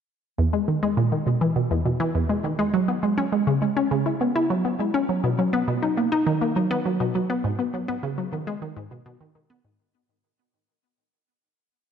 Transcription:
0.38 E2
0.53 G#3
0.68 D#3
0.83 G#3
0.97 A#2
1.12 D#3
1.27 B2
1.41 E3
1.56 B2
1.71 E2
1.85 B2
2.00 E3
2.15 E2
2.29 G#3
2.44 D#3
2.59 G#3
2.74 F#3
2.88 B3
3.03 G#3
3.18 C#4
3.32 G#3
3.47 C#3
3.62 G#3
3.77 C#4
3.91 C#3
4.06 E4
4.21 B3
4.36 E4
4.50 F#3
4.65 B3
4.79 G#3
4.94 C#4
5.09 F#3
5.24 B2
5.39 F#3
5.53 B3
5.68 B2
5.83 D#4
5.97 A#3
6.12 D#4
6.27 D#3
6.41 A#3
6.56 F#3
6.71 B3
6.86 F#3
7.00 B2
7.15 F#3
7.30 B3
7.44 G#2
7.59 B3
7.74 F#3
7.88 B3
8.03 C#3
8.18 F#3
8.32 D#3
8.47 G#3
8.62 D#3
8.77 G#2
8.91 B2
9.06 B2
9.21 D#3
9.35 D#3
9.50 B3
9.65 G#2

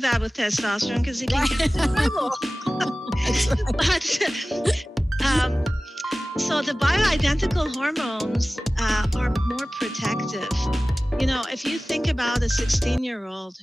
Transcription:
0.12 E1, kick
0.59 snare
0.82 G3 B3 D4 E4 B4
0.96 kick
1.28 E1, kick
1.43 E6
1.51 snare
1.66 kick
1.74 B1 D3 F#3 A3 B3 F#4
1.97 B1 D6, kick
2.43 snare
2.66 D3 F#3 A3 B3 F#4 D6
3.12 B1 D3 F#3 A3 B3 F#4 B5, kick
3.27 D3 F#3 A3 B3 F#4 B5
3.35 snare
3.50 kick
3.58 G1
3.74 A#3 D4 F4 G4 D5
3.82 G1, kick
4.28 snare
4.51 A#3 D4 F4 G4 D5
4.66 kick
4.97 G1, kick
5.12 G6
5.20 snare
5.35 kick
5.43 D2 A#3 D4 F4 G4 D5
5.66 D1 F6, kick
6.04 C6
6.12 snare
6.36 F3 A3 C4 D4 A4
6.82 F3 A3 C4 D4 A4, kick
6.97 D1 F3 A3 C4 D4 A4
7.05 snare
7.20 kick
7.28 F1
7.43 F3 A3 C4 D4 A4
7.51 E1, kick
7.66 cross-stick
7.74 closed hi-hat
7.97 snare
8.20 G3 B3 D4 E4 B4, closed hi-hat
8.35 kick
8.58 cross-stick
8.66 E1, kick, closed hi-hat
8.81 E6
8.89 snare
9.04 kick
9.12 B1 D3 F#3 A3 B3 F#4, closed hi-hat
9.36 B1 D6, kick
9.50 cross-stick
9.59 closed hi-hat
9.82 snare
10.05 D3 F#3 A3 B3 F#4 D6, closed hi-hat
10.43 cross-stick
10.51 B1 D3 F#3 A3 B3 F#4 B5, kick, closed hi-hat
10.66 D3 F#3 A3 B3 F#4 B5
10.74 snare
10.89 kick, cross-stick
10.97 G1, closed hi-hat
11.12 A#3 D4 F4 G4 D5
11.20 G1, kick
11.35 cross-stick
11.43 closed hi-hat
11.66 snare
11.89 A#3 D4 F4 G4 D5, closed hi-hat
12.04 kick
12.27 cross-stick
12.36 G1, kick, closed hi-hat
12.50 G6
12.59 snare
12.73 kick
12.82 D2 A#3 D4 F4 G4 D5, closed hi-hat

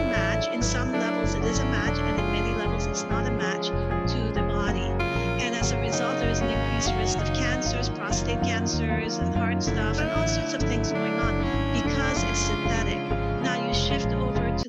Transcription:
Already playing: F#3 D4 E4 A4
0.00 E4
0.15 A1 F#3 D4 E4 A4
0.60 G#1 F#3 D4 E4 B4
0.92 F#3 D4 E4 A4
1.23 F#1
1.33 D4
1.40 D3 F#3 C#4 E4 A4
1.55 G#1
1.86 E1 F#3 D4 E4 A4
2.16 F#1 F3 G#3 C#4 F4 G#4
2.64 F1 F3 G#3 C#4 G#4
3.10 G#1 F3 G#3 C#4 G#4
3.41 F3 G#3 C#4 G#4
3.73 F1
3.90 F3 G#3 C#4 G#4
4.04 A#1
4.35 F1 F3 G#3 C#4 G#4
4.67 F#1 C#3 F#3 A#3 F#4
5.00 F4
5.15 A#1 C#3 F#3 A#3 A#4
5.60 G#1 C#3 F#3 A#3 F#4
5.91 C#3 F#3 A#3 D#4 F#4
6.23 F#1
6.40 C#3 F#3 A#3 C#4 F#4
6.54 G#1
6.86 F#1 D#3 F#3 A#3 F#4 F5
7.16 F#1 D#4
7.65 G#1 D#3 F#3 A#3 F4
8.09 F#1 D#3 F#3 A#3 F4
8.41 F#2 D#3 F#3 A#3 F4
8.73 D#2
8.89 D#3 F#3 A#3 F4
9.04 muted fretless electric bass stroke
9.21 F2
9.35 F#2 D#3 F#3 A#3 F4
9.66 F#1 D3 F#3 A3 E4
9.98 E4
10.15 A1 D3 F#3 A3 E4
10.60 G#1 D3 F#3 A3 E4
10.90 D3 F#3 A3 E4
10.95 D4
11.22 F#1
11.39 D3 F#3 A3 C#4 E4
11.53 G#1
11.84 E1 D3 F#3 A3 D4 E4
11.94 C#4
12.01 D4
12.15 F#1 C#3 F3 G#3 F4
12.64 F1 C#3 F3 G#3 F4
13.10 G#1 C#3 F3 G#3 F4
13.41 C#3 F3 G#3 F4
13.72 F1
13.90 C#3 F3 G#3 F4
14.04 A#1
14.35 F1 C#3 F3 G#3 F4

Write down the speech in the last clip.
match. In some levels, it is a match, and in many levels, it's not a match to the body. And as a result, there is an increased risk of cancers, prostate cancers, and heart stuff, and all sorts of things going on because it's synthetic. Now you shift over to